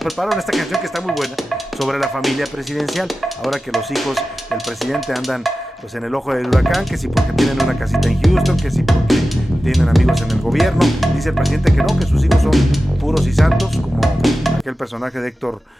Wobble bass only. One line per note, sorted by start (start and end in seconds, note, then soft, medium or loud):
6.53 6.94 D#1 loud
6.96 7.80 D#1 medium
7.81 8.66 F#1 loud
8.67 9.30 D#1 loud
9.31 9.73 D#1 loud
9.74 9.94 D#2 loud
9.96 10.37 D#1 loud
10.38 11.23 D#1 loud
11.24 12.08 F#1 medium
12.10 12.73 C#2 loud
12.74 13.37 F#1 medium
13.38 13.80 D#1 loud
13.81 14.60 D#1 loud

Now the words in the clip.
prepararon esta canción que está muy buena sobre la familia presidencial. Ahora que los hijos del presidente andan pues en el ojo del huracán, que si porque tienen una casita en Houston, que si porque tienen amigos en el gobierno. Dice el presidente que no, que sus hijos son puros y santos, como aquel personaje de Héctor